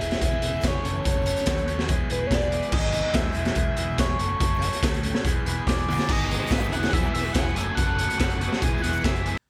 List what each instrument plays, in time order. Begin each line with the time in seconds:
Already playing: analog synth lead E5
0.00 picked electric bass E1, overdriven electric guitar E3 G#3 B3 E4 G#4, closed hi-hat
0.11 snare, closed hi-hat
0.21 picked electric bass E1, overdriven electric guitar E3 G#3 B3 E4 G#4, kick, closed hi-hat
0.25 analog synth lead E5
0.42 picked electric bass E1, overdriven electric guitar E3 G#3 B3 E4 G#4, closed hi-hat
0.63 picked electric bass F1, overdriven electric guitar E3 G#3 B3 E4 G#4, kick, snare, closed hi-hat
0.67 analog synth lead C#5
0.84 picked electric bass F#1, overdriven electric guitar F#2 C#3 F#3 A3 C#4 A4, closed hi-hat
1.04 picked electric bass F#1, overdriven electric guitar F#2 C#3 F#3 A3 C#4 A4, kick, closed hi-hat
1.09 analog synth lead C#5
1.25 overdriven electric guitar F#2 C#3 F#3 A3 C#4 A4, closed hi-hat
1.36 closed hi-hat
1.46 picked electric bass D#2, overdriven electric guitar F#2 C#3 F#3 A3 C#4 A4, kick, snare, closed hi-hat
1.58 closed hi-hat
1.67 overdriven electric guitar F#2 C#3 F#3 A3 C#4 A4, closed hi-hat
1.79 snare
1.89 picked electric bass E1, overdriven electric guitar E3 G#3 B3 E4 G#4, kick, closed hi-hat
2.10 picked electric bass E1, overdriven electric guitar E3 G#3 B3 E4 G#4, analog synth lead B4, closed hi-hat
2.27 analog synth lead C#5
2.31 picked electric bass E1, overdriven electric guitar E3 G#3 B3 E4 G#4, analog synth lead D5, kick, snare, closed hi-hat
2.41 closed hi-hat
2.51 overdriven electric guitar E3 G#3 B3 E4 G#4, closed hi-hat
2.62 closed hi-hat
2.72 picked electric bass G#1, overdriven electric guitar G#2 D#3 G#3 B3 D#4 G#4, analog synth lead D#5, kick, crash
2.92 overdriven electric guitar G#2 D#3 G#3 B3 D#4 G#4, closed hi-hat
3.14 picked electric bass D#2, overdriven electric guitar G#2 D#3 G#3 B3 D#4 G#4, analog synth lead E5, kick, snare, closed hi-hat
3.35 picked electric bass E1, overdriven electric guitar E3 G#3 B3 E4 G#4, closed hi-hat
3.45 snare, closed hi-hat
3.55 picked electric bass E1, overdriven electric guitar E3 G#3 B3 E4 G#4, analog synth lead E5, kick, closed hi-hat
3.77 picked electric bass E1, overdriven electric guitar E3 G#3 B3 E4 G#4, closed hi-hat
3.98 picked electric bass E1, overdriven electric guitar E3 G#3 B3 E4 G#4, analog synth lead C#5, kick, snare, closed hi-hat
4.19 picked electric bass F#1, overdriven electric guitar F#2 C#3 F#3 A3 C#4 A4, closed hi-hat
4.40 picked electric bass F#1, overdriven electric guitar F#2 C#3 F#3 A3 C#4 A4, analog synth lead C#5, kick, closed hi-hat
4.61 overdriven electric guitar F#2 C#3 F#3 A3 C#4 A4, closed hi-hat
4.73 closed hi-hat
4.83 picked electric bass D2, overdriven electric guitar F#2 C#3 F#3 A3 C#4 A4, kick, snare, closed hi-hat
4.94 closed hi-hat
5.03 overdriven electric guitar F#2 C#3 F#3 A3 C#4 A4, closed hi-hat
5.15 snare
5.24 picked electric bass E1, overdriven electric guitar E3 G#3 B3 E4 G#4, kick, closed hi-hat
5.46 picked electric bass E1, overdriven electric guitar E3 G#3 B3 E4 G#4, analog synth lead B4, closed hi-hat
5.67 picked electric bass E1, overdriven electric guitar E3 G#3 B3 E4 G#4, analog synth lead D5, kick, snare, closed hi-hat
5.78 closed hi-hat
5.88 overdriven electric guitar E3 G#3 B3 E4 G#4, high tom
5.99 snare
6.09 picked electric bass G#1, overdriven electric guitar G#2 D#3 G#3 B3 D#4 G#4, analog synth lead D#5, kick, crash
6.30 overdriven electric guitar G#2 D#3 G#3 B3 D#4 G#4, closed hi-hat
6.51 picked electric bass G#1, overdriven electric guitar G#2 D#3 G#3 B3 D#4 G#4, analog synth lead E5, kick, snare, closed hi-hat
6.71 picked electric bass E1, overdriven electric guitar E2 B2 E3 G#3 B3 E4 G#4, analog synth lead F#5, closed hi-hat
6.83 snare, closed hi-hat
6.91 picked electric bass E1, overdriven electric guitar E2 B2 E3 G#3 B3 E4, analog synth lead E5, kick, closed hi-hat
6.95 overdriven electric guitar G#4
7.14 picked electric bass E1, overdriven electric guitar E2 B2 E3 G#3 B3 E4 G#4, analog synth lead E5, closed hi-hat
7.33 picked electric bass E1, overdriven electric guitar E2 B2 E3 G#3, analog synth lead F#5, kick, snare, closed hi-hat
7.37 overdriven electric guitar B3 E4 G#4
7.55 picked electric bass F#1, overdriven electric guitar F#2 C#3 F#3 A3 C#4 A4, analog synth lead G#5, closed hi-hat
7.75 picked electric bass F#1, overdriven electric guitar F#2 C#3 F#3 A3 C#4 A4, analog synth lead F#5, kick, closed hi-hat
7.99 overdriven electric guitar F#2 C#3 F#3 A3 C#4 A4, closed hi-hat
8.10 closed hi-hat
8.19 picked electric bass F#1, overdriven electric guitar F#2 C#3 F#3 A3 C#4 A4, kick, snare, closed hi-hat
8.30 closed hi-hat
8.40 overdriven electric guitar F#2 C#3 F#3 A3 C#4 A4, closed hi-hat
8.53 snare
8.61 picked electric bass E1, overdriven electric guitar E2 B2 E3 G#3 B3 E4 G#4, analog synth lead G#5, kick, closed hi-hat
8.81 picked electric bass E1, overdriven electric guitar E2 B2 E3 G#3 B3 E4 G#4, analog synth lead F#5, closed hi-hat
9.04 picked electric bass F#1, overdriven electric guitar E2 B2 E3 G#3 B3 E4 G#4, analog synth lead E5, kick, snare, closed hi-hat
9.15 closed hi-hat
9.24 overdriven electric guitar E2 B2 E3 G#3 B3 E4 G#4, analog synth lead E5, closed hi-hat